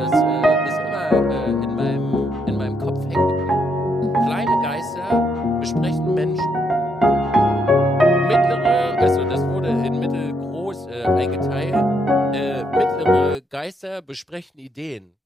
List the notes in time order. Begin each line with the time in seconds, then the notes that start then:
Already playing: G#2 D#3 C4 C5 G#5
0.12 D#4 F5
0.44 D#5
1.11 C#2 A#4 C#5
1.46 A#2
1.79 C#3
2.13 C#2
2.47 G#2
2.82 C#3
3.15 F#2 C#5 A#5
3.49 C#3 G#5
3.84 F#3
4.15 A#3 G#5
4.47 A#5
5.10 D#2 A#4 F5
5.44 A#2
5.75 D#3
6.06 F#3
6.38 A#5
6.55 F#5
6.70 F5
7.02 C#2 G#4 F5
7.34 G#2 G#5
7.68 C#3 C#5
8.00 F3 D#5
8.33 F5
8.65 F5
8.98 F#2 A#4 F#5
9.34 C#3
9.68 A#3
10.03 C#4
11.05 F#2 C#5 F#5
11.40 C#3
11.73 G#3 G#4 F5
12.07 C#4 C#5 F#5
12.73 A#4 F#5
13.06 F#2 A#4 F#5